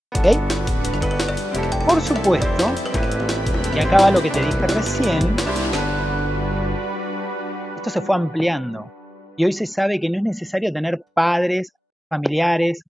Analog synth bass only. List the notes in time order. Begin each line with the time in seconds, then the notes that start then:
0.15 G1
0.41 G1
0.67 D1
0.94 G1
1.11 G1
1.28 G1
1.54 F1
1.81 F1
2.07 C2
2.33 F1
2.50 F1
2.68 F1
2.94 A1
3.20 A1
3.47 E1
3.73 A1
3.90 A1
4.08 A1
4.34 C2
4.60 C2
4.86 G1
5.12 C2
5.30 G1
5.47 C2
5.74 G1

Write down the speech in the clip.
¿ok? Por supuesto, y acaba lo que te dije recién, esto se fue ampliando. Y hoy se sabe que no es necesario tener padres, familiares,